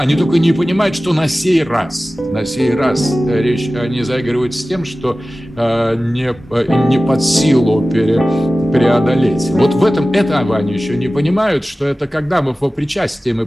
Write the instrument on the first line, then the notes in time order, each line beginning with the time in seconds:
tine electric piano
0.09 E3 A3
0.13 C4 D4
0.18 G4
2.18 D4 B4
2.60 C4 A4
2.85 B3 G4
2.97 D3 G#3 B3
3.04 C#4 F4
3.12 F#4
6.68 E3 A3 C4 D4
6.73 G4
7.34 E3 A3 C4 D4
7.39 D#4
7.45 E4
8.16 E3 A3 C4 D4
8.21 G4
8.73 E3 A3 C4 D4
8.77 F#4
8.84 G4
9.55 F#3 B3 C#4 D4
9.59 G#4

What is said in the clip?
Они только не понимают, что на сей раз, на сей раз э, речь, они заигрывают с тем, что э, не, э, им не под силу пере, преодолеть. Вот в этом это они еще не понимают, что это когда мы во причастии мы